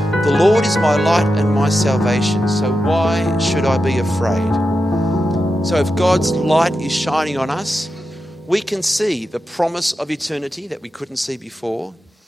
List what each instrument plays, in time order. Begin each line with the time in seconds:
Already playing: grand piano G#2 D#3 G#3, harp G#4 B4 C#5
0.13 grand piano F#3, harp B4
0.34 grand piano G#2, harp G#4
0.55 harp C#5
0.75 grand piano G#2, harp B4
0.96 grand piano G#3, harp C#5
1.17 grand piano G#2
1.38 grand piano G#3
1.59 grand piano D#3
1.80 grand piano F#3
2.00 grand piano G#2
2.42 grand piano G#2
2.64 grand piano G#3
2.84 grand piano F#2
3.04 grand piano A3
3.26 grand piano E3
3.47 grand piano F#3
3.67 grand piano F#2
4.09 grand piano F#2
4.30 grand piano A3
4.50 grand piano F#2
4.71 grand piano A3
4.92 grand piano E3
5.13 grand piano F#3
5.34 grand piano F#2
5.75 grand piano F#2
5.97 grand piano A3
6.11 grand piano D#3
6.15 grand piano F#3 G#3
6.23 grand piano B3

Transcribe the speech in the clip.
The Lord is my light and my salvation, so why should I be afraid? So, if God's light is shining on us, we can see the promise of eternity that we couldn't see before,